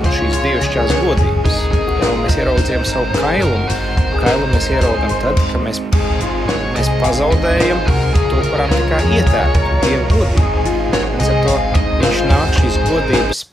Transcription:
0.03 fingered electric bass C#2, overdriven electric guitar G#3 C#4 G#4, clean electric guitar F4, lead electric guitar C#5, kick, closed hi-hat
0.32 overdriven electric guitar C#3 F3 G#3 C#4 G#4, clean electric guitar F4, closed hi-hat
0.60 fingered electric bass C#2, clean electric guitar G#4, closed hi-hat
0.87 fingered electric bass C#2, overdriven electric guitar F3 G#3 C#4 G#4, snare, closed hi-hat
1.15 fingered electric bass F#1, overdriven electric guitar G#3 C#4 G#4, clean electric guitar G#4, kick, closed hi-hat
1.44 fingered electric bass G#1, overdriven electric guitar G#3 C4 D#4 A#4, clean electric guitar D#4, lead electric guitar G#4, kick, closed hi-hat
1.72 fingered electric bass G#1, overdriven electric guitar C4 D#4 A#4, lead electric guitar G#4, kick, closed hi-hat
1.87 clean electric guitar F#4
2.00 fingered electric bass G#1, overdriven electric guitar G#3 C4 D#4 A#4, clean electric guitar F4, snare, closed hi-hat
2.28 fingered electric bass G#1, overdriven electric guitar C4 D#4 A#4, clean electric guitar D#4, lead electric guitar C5, kick, closed hi-hat
2.56 overdriven electric guitar G#3 C4 D#4 A#4, clean electric guitar D#4, kick, closed hi-hat
2.86 fingered electric bass G#1, clean electric guitar A#4, closed hi-hat
3.13 fingered electric bass G#1, overdriven electric guitar G#3 C4 D#4 A#4, clean electric guitar G#4, snare, closed hi-hat
3.40 fingered electric bass F#1, overdriven electric guitar C4 D#4 A#4, clean electric guitar F#4, lead electric guitar A#4, closed hi-hat
3.68 fingered electric bass G#1, overdriven electric guitar G#3 C4 D#4 A#4, clean electric guitar F#4, lead electric guitar C5, closed hi-hat
3.97 fingered electric bass G#1, overdriven electric guitar C4 D#4 A#4, kick, closed hi-hat
4.12 clean electric guitar G#4
4.26 fingered electric bass G#1, overdriven electric guitar G#3 C4 D#4 A#4, clean electric guitar A#4, snare, closed hi-hat
4.53 fingered electric bass G#1, clean electric guitar A#4, kick, closed hi-hat
4.81 overdriven electric guitar G#3 C4 D#4 A#4, clean electric guitar G#4, kick, closed hi-hat
5.09 fingered electric bass G#1, clean electric guitar C5, closed hi-hat
5.37 kick, crash
5.91 fingered electric bass G#1, overdriven electric guitar G#2 D#3 G#3 C4 D#4 G#4, transistor combo organ D#4 G#4 C5, clean electric guitar G#4, kick, crash
6.20 fingered electric bass G#1, overdriven electric guitar G#3 C4 D#4 G#4, clean electric guitar F4, closed hi-hat
6.48 fingered electric bass G#1, overdriven electric guitar G#3 C4 D#4 G#4, clean electric guitar F#4, lead electric guitar C#5, snare, closed hi-hat
6.75 fingered electric bass C2, overdriven electric guitar G#3 C4 D#4 G#4, clean electric guitar G#4, lead electric guitar D#5, closed hi-hat
7.04 fingered electric bass G#1, lead electric guitar F5, closed hi-hat
7.31 fingered electric bass G#1, clean electric guitar D#4, lead electric guitar D#5, kick, closed hi-hat
7.58 fingered electric bass G#1, overdriven electric guitar G#3 C4 D#4 G#4, clean electric guitar F4, lead electric guitar C5, snare, closed hi-hat
7.86 fingered electric bass C2, overdriven electric guitar G#3 C4 D#4 G#4, clean electric guitar F#4, lead electric guitar A#4, kick, open hi-hat
8.14 fingered electric bass C#2, overdriven electric guitar C#3 F3 G#3 F4 A#4, transistor combo organ F4 A#4 C#5, lead electric guitar G#4, clean electric guitar G#4, kick, closed hi-hat
8.41 fingered electric bass C#2, overdriven electric guitar G#3 F4 A#4, lead electric guitar A#4, closed hi-hat
8.58 clean electric guitar F#4
8.65 lead electric guitar D#5
8.69 fingered electric bass C#2, overdriven electric guitar F3 G#3 F4 A#4, clean electric guitar F4, lead electric guitar C#5, snare, closed hi-hat
8.98 fingered electric bass F2, overdriven electric guitar G#3 F4 A#4, clean electric guitar G#4, closed hi-hat
9.27 fingered electric bass C#2, clean electric guitar G#4, kick, closed hi-hat
9.54 fingered electric bass C#2, clean electric guitar A#4, kick, closed hi-hat
9.81 fingered electric bass C#2, overdriven electric guitar F3 G#3 F4 A#4, snare, closed hi-hat
10.08 fingered electric bass F#1, overdriven electric guitar G#3 F4 A#4, clean electric guitar C#5, kick, open hi-hat
10.36 fingered electric bass G#1, overdriven electric guitar G#2 D#3 G#3 C4 D#4 G#4, transistor combo organ D#4 G#4 C5, clean electric guitar G#4, kick, closed hi-hat
10.63 fingered electric bass G#1, overdriven electric guitar G#3 C4 D#4 G#4, clean electric guitar F4, closed hi-hat
10.91 fingered electric bass G#1, overdriven electric guitar G#3 C4 D#4 G#4, clean electric guitar F#4, lead electric guitar C#5, snare, closed hi-hat
11.18 fingered electric bass C2, overdriven electric guitar G#3 C4 D#4 G#4, clean electric guitar G#4, lead electric guitar D#5, closed hi-hat
11.47 fingered electric bass G#1, lead electric guitar F5, closed hi-hat
11.74 fingered electric bass G#1, clean electric guitar D#4, lead electric guitar D#5, kick, closed hi-hat
12.01 fingered electric bass G#1, overdriven electric guitar G#3 C4 D#4 G#4, clean electric guitar F4, lead electric guitar C5, snare, closed hi-hat
12.28 fingered electric bass F#1, overdriven electric guitar G#3 C4 D#4 G#4, clean electric guitar F#4, kick, open hi-hat
12.56 fingered electric bass G#1, overdriven electric guitar G#2 D#3 G#3 C4 D#4 G#4, clean electric guitar G#4, lead electric guitar C5, kick, closed hi-hat
12.84 fingered electric bass G#1, overdriven electric guitar G#3 C4 D#4 G#4, closed hi-hat
13.00 clean electric guitar A#4
13.12 fingered electric bass G#1, overdriven electric guitar G#3 C4 D#4 G#4, clean electric guitar G#4, snare, closed hi-hat

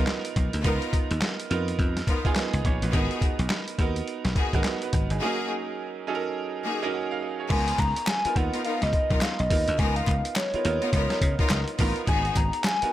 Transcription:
Already playing: grand piano B3 D#4 F4 A#4
0.07 snare, clap, closed hi-hat
0.25 closed hi-hat
0.36 slap bass B1, kick, closed hi-hat
0.53 slap bass D2, closed hi-hat
0.64 slap bass C#2, string section B3 D#4 F4 A#4, grand piano B3 D#4 F4 A#4, kick, closed hi-hat
0.82 closed hi-hat
0.93 kick, closed hi-hat
1.11 slap bass D#2, closed hi-hat
1.21 snare, clap, closed hi-hat
1.40 closed hi-hat
1.50 slap bass F2, grand piano B3 D#4 F4 A#4, closed hi-hat
1.68 closed hi-hat
1.79 slap bass F2, kick, closed hi-hat
1.97 snare, closed hi-hat
2.07 string section B3 D#4 F4 A#4, kick, closed hi-hat
2.25 grand piano B3 D#4 F4 G#4, kick, closed hi-hat
2.35 grand piano A#4 D#5, snare, clap, closed hi-hat
2.53 slap bass C#2, closed hi-hat
2.65 slap bass A#1, grand piano G#4 C#5, kick, closed hi-hat
2.82 slap bass A1, grand piano F4 B4, closed hi-hat
2.93 slap bass G#1, string section B3 D#4 F#4 G#4, grand piano B3 D#4 F#4 A#4, kick, closed hi-hat
3.11 closed hi-hat
3.21 kick, closed hi-hat
3.39 slap bass B1, closed hi-hat
3.49 snare, clap, closed hi-hat
3.68 closed hi-hat
3.79 slap bass D#2, grand piano B3 D#4 F#4 A#4, kick, closed hi-hat
3.96 closed hi-hat
4.08 closed hi-hat
4.25 slap bass B1, snare, closed hi-hat
4.36 string section B3 D#4 F#4 G#4, kick, closed hi-hat
4.53 slap bass G#1, grand piano B3 D#4 F#4 A#4, kick, closed hi-hat
4.64 grand piano A#4 D#5, snare, clap, closed hi-hat
4.82 grand piano F#4 B4, closed hi-hat
4.93 slap bass G#1, kick, closed hi-hat
5.10 slap bass G1, grand piano D#4 G#4, closed hi-hat
5.21 grand piano F#3 C#4 D#4 G#4 A#4, string section A#3 D#4 F#4 G#4
6.07 grand piano F#3 C#4 D#4 G#4 A4
6.15 grand piano A#4
6.64 string section A#3 D#4 F#4 G#4
6.82 grand piano F#3 C#4 D#4 G#4 A#4
6.94 grand piano C#5 F#5
7.11 grand piano A#4 F5
7.23 grand piano A#4 D#5
7.40 grand piano G#4 C#5
7.50 slap bass C#2, string section B3 D#4 F4 A#4, soft synth lead G#5, kick, closed hi-hat, crash
7.68 closed hi-hat
7.79 slap bass C#2, soft synth lead A#5, kick, clap, closed hi-hat
7.96 closed hi-hat
8.07 soft synth lead G#5, snare, clap, closed hi-hat
8.25 grand piano B3 D#4 F4 A#4, muted slap bass stroke, closed hi-hat
8.36 slap bass D#2, grand piano B3 D#4 F4 A#4, soft synth lead F#5, kick, closed hi-hat
8.53 string section B3 D#4 F4 A#4, closed hi-hat
8.64 string section B3 D#4 F4 A#4, soft synth lead F5, closed hi-hat
8.82 slap bass C#2, soft synth lead D#5, snare, closed hi-hat
8.93 kick, closed hi-hat
9.11 slap bass B1, string section B3 D#4 F4 A#4, kick, closed hi-hat
9.21 soft synth lead F5, snare, clap, closed hi-hat
9.39 slap bass B1, soft synth lead D#5, closed hi-hat
9.50 slap bass D#2, grand piano B3 D#4 F4 A#4, kick, open hi-hat
9.68 slap bass D2, closed hi-hat
9.79 slap bass C#2, string section B3 D#4 F4 A#4, soft synth lead G#5, kick, closed hi-hat
9.96 soft synth lead F5, closed hi-hat
10.07 slap bass C#2, kick, clap, closed hi-hat
10.25 closed hi-hat
10.36 soft synth lead C#5, snare, clap, closed hi-hat
10.54 grand piano B3 D#4 F4 A#4, muted slap bass stroke, closed hi-hat
10.65 slap bass D#2, grand piano B3 D#4 F4 A#4, closed hi-hat
10.82 string section B3 D#4 F4 A#4, closed hi-hat
10.93 slap bass C#2, string section B3 D#4 F4 A#4, kick, closed hi-hat
11.10 snare, closed hi-hat
11.21 slap bass C#3, kick, closed hi-hat
11.39 string section B3 D#4 F4 A#4, kick, closed hi-hat
11.49 slap bass C#2, snare, clap, closed hi-hat
11.68 closed hi-hat
11.79 slap bass A1, string section B3 D#4 F4 A#4, grand piano B3 D#4 F4 A#4, kick, open hi-hat
11.96 closed hi-hat
12.07 slap bass G#1, string section B3 D#4 F#4 G#4, soft synth lead G#5, kick, closed hi-hat
12.25 closed hi-hat
12.36 slap bass G#1, soft synth lead A#5, kick, clap, closed hi-hat
12.53 closed hi-hat
12.64 soft synth lead G#5, snare, clap, closed hi-hat
12.82 grand piano B3 D#4 F#4 A#4, muted slap bass stroke, closed hi-hat

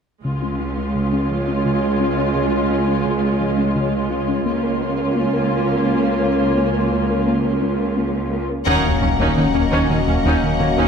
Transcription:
0.25 cello section C#2, synth pluck C#3, viola section G#3 F4, ambient pad G#3 C#4 F4 C#5
0.42 synth pluck C#4
0.60 synth pluck C#4
0.77 synth pluck C#4
0.95 synth pluck C#3
1.13 synth pluck C#4
1.30 synth pluck F3
1.48 synth pluck C#4
1.65 synth pluck C#3
2.00 synth pluck C#4
2.18 synth pluck C#4
2.35 synth pluck C#3
2.53 synth pluck C#4
2.70 synth pluck C#4
2.88 synth pluck C#4
3.05 synth pluck C#3
3.23 synth pluck C#4
3.41 synth pluck F3
3.58 synth pluck C#4
3.76 synth pluck C#3
4.11 synth pluck C#4
4.28 synth pluck C#4
4.45 cello section C#2, viola section A#3 F4, ambient pad A#3 C#4 F4 C#5, synth pluck A#3
4.63 synth pluck A#4
4.81 synth pluck A#4
4.99 synth pluck A#4
5.16 synth pluck A#3
5.33 synth pluck A#4
5.51 synth pluck C#4
5.69 synth pluck A#4
5.86 synth pluck A#3
6.22 synth pluck A#4
6.40 synth pluck A#4
6.57 synth pluck A#3
6.74 synth pluck A#4
6.92 synth pluck A#4
7.10 synth pluck A#4
7.27 synth pluck A#3
7.45 synth pluck A#4
7.62 synth pluck C#4
7.80 synth pluck A#4
7.97 synth pluck A#3
8.32 synth pluck A#4
8.50 synth pluck A#4
8.66 detuned saw bass D#1, cello section D#2, analog synth bass D#2, synth pluck D#3, french horn section F#3 C#4, ambient pad A#3 C#4 F#4 D#5, viola section C#4 D#4, violin section A#4 F#5, impact
8.85 analog synth bass D#2
9.02 analog synth bass D#2, cello section D#2, synth pluck F#3, viola section C#4
9.19 cello section D#2, analog synth bass D#2, synth pluck D#3, viola section C#4 D#4
9.37 cello section D#2, analog synth bass D#3, synth pluck A#3, viola section C#4 D#4
9.55 cello section D#2, analog synth bass D#2, synth pluck C#4, viola section C#4
9.72 cello section D#2, analog synth bass D#2, synth pluck D#3, viola section C#4 D#4
9.89 cello section D#2, analog synth bass D#3, synth pluck A#3, viola section C#4 D#4
10.07 cello section D#2, analog synth bass D#2, synth pluck F#3, viola section C#4
10.24 cello section D#2, analog synth bass D#2, synth pluck D#3, viola section C#4 D#4
10.43 analog synth bass D#3
10.60 cello section D#2, analog synth bass D#3, synth pluck A#3, viola section C#4
10.77 cello section D#2, analog synth bass D#2, synth pluck D#3, viola section C#4 D#4

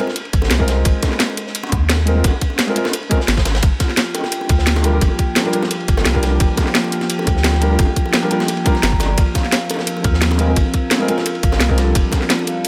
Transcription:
0.00 felt piano A#4
0.07 snare, high bongo
0.16 closed hi-hat, ride
0.25 ride
0.33 sub bass G#1, kick, closed hi-hat, ride
0.42 snare, high bongo
0.51 sub bass C2, snare, closed hi-hat, ride
0.59 felt piano G#3 C4 F4 A#4, kick
0.65 felt piano G#3 C4 F4, snare, closed hi-hat, ride, high bongo
0.71 felt piano A#4
0.85 sub bass G#1, kick, closed hi-hat, ride
1.02 kick, snare, closed hi-hat, ride, high bongo
1.12 snare
1.19 snare, closed hi-hat, ride
1.30 high bongo
1.37 closed hi-hat, ride
1.47 snare
1.55 closed hi-hat, ride
1.63 high bongo
1.72 sub bass D#2, kick, closed hi-hat
1.89 snare, closed hi-hat, ride, high bongo
1.99 snare
2.05 felt piano G#3 C4 F4 A#4, closed hi-hat, ride
2.15 felt piano G#3 C4 F4 A#4
2.24 sub bass G#1, kick, closed hi-hat, ride, high bongo
2.41 kick, closed hi-hat, ride
2.50 high bongo
2.59 snare, closed hi-hat, ride
2.67 felt piano G#3 C4 F4 A#4, ride
2.75 felt piano G#3 C4 F4 A#4, closed hi-hat, ride
2.85 snare, high bongo
2.93 closed hi-hat, ride
3.03 ride
3.09 felt piano G#3 C4 F4 A#4, kick, closed hi-hat, ride, high bongo
3.20 snare
3.28 sub bass G#1, snare, closed hi-hat, ride
3.37 kick, snare, ride
3.45 snare, closed hi-hat, ride, high bongo
3.55 snare, ride
3.63 sub bass G1, ambient pad F3 A#3 G4, kick, closed hi-hat, ride
3.80 vibraphone F4, kick, snare, closed hi-hat, ride, high bongo
3.89 snare
3.97 snare, closed hi-hat, ride
4.15 vibraphone G5, closed hi-hat, ride, high bongo
4.24 snare
4.32 closed hi-hat, ride
4.41 high bongo
4.49 sub bass D2, vibraphone F4, kick, closed hi-hat, ride
4.58 snare
4.66 snare, closed hi-hat, ride
4.76 snare, high bongo
4.83 felt piano G3 D4 F4 A#4, vibraphone F4, closed hi-hat, ride
4.92 felt piano G3 D4 F4 A#4
5.01 sub bass G1, kick, closed hi-hat, ride, high bongo
5.19 vibraphone G5, kick, closed hi-hat, ride
5.36 snare, closed hi-hat, ride, high bongo
5.44 felt piano G3 D4 F4 A#4, ride
5.52 felt piano G3 D4 F4 A#4, vibraphone F4, closed hi-hat, ride
5.63 snare, high bongo
5.71 closed hi-hat, ride
5.80 ride
5.88 sub bass G1, vibraphone F4, kick, closed hi-hat, ride
5.97 snare, high bongo
6.05 sub bass C2, snare, closed hi-hat, ride
6.13 felt piano G3 D4 F4 A#4, kick
6.20 felt piano G3 D4 F4, vibraphone G5, snare, closed hi-hat, ride, high bongo
6.26 felt piano A#4
6.40 sub bass G1, kick, closed hi-hat, ride
6.57 vibraphone F4, kick, snare, closed hi-hat, ride, high bongo
6.67 snare
6.75 snare, closed hi-hat, ride
6.84 high bongo
6.92 vibraphone F4, closed hi-hat, ride
7.01 snare
7.10 closed hi-hat, ride
7.19 high bongo
7.27 sub bass D2, vibraphone G5, kick, closed hi-hat, ride
7.36 snare
7.44 snare, closed hi-hat, ride, high bongo
7.53 snare
7.60 felt piano G3 D4 F4 A#4, vibraphone F4, closed hi-hat, ride
7.70 felt piano G3 D4 F4 A#4
7.79 sub bass G1, kick, closed hi-hat, ride, high bongo
7.96 vibraphone F4, kick, closed hi-hat, ride
8.06 high bongo
8.14 snare, closed hi-hat, ride
8.22 felt piano G3 D4 F4 A#4, ride
8.30 felt piano G3 D4 F4 A#4, vibraphone G5, closed hi-hat, ride
8.40 snare, high bongo
8.48 closed hi-hat, ride
8.57 ride
8.64 felt piano G3 D4 F4 A#4, vibraphone A#5, kick, closed hi-hat, ride, high bongo
8.75 snare
8.83 sub bass G1, snare, closed hi-hat, ride
8.92 kick
9.00 vibraphone D5, snare, closed hi-hat, ride, high bongo
9.18 sub bass G#1, ambient pad C4 A#4, vibraphone F4, kick, closed hi-hat, ride
9.35 vibraphone F5, kick, snare, closed hi-hat, ride, high bongo
9.44 snare
9.52 snare, closed hi-hat, ride
9.70 closed hi-hat, ride, high bongo
9.79 snare
9.87 closed hi-hat, ride
9.97 high bongo
10.04 sub bass D#2, vibraphone F4, kick, closed hi-hat, ride
10.14 snare
10.21 vibraphone F4, snare, closed hi-hat, ride
10.31 snare, high bongo
10.38 felt piano G#3 C4 F4 A#4, vibraphone F5, closed hi-hat, ride
10.47 felt piano G#3 C4 F4 A#4
10.56 sub bass G#1, kick, closed hi-hat, ride, high bongo
10.74 kick, closed hi-hat, ride
10.91 snare, closed hi-hat, ride, high bongo
10.99 felt piano G#3 C4 F4 A#4, ride
11.07 felt piano G#3 C4 F4 A#4, vibraphone F4, closed hi-hat, ride
11.18 snare, high bongo
11.26 vibraphone F4, closed hi-hat, ride
11.35 ride
11.43 sub bass G#1, vibraphone F5, kick, closed hi-hat, ride
11.52 snare, high bongo
11.60 sub bass C2, snare, closed hi-hat, ride
11.68 felt piano G#3 C4 F4 A#4, kick
11.75 felt piano G3 D4 F4, snare, closed hi-hat, ride, high bongo
11.81 felt piano A4
11.95 sub bass F1, ambient pad G3 D4 A4, kick, closed hi-hat, ride
12.12 vibraphone F4, kick, snare, closed hi-hat, ride, high bongo
12.22 snare
12.30 vibraphone F4, snare, closed hi-hat, ride
12.39 high bongo
12.47 vibraphone F5, closed hi-hat, ride
12.64 ride

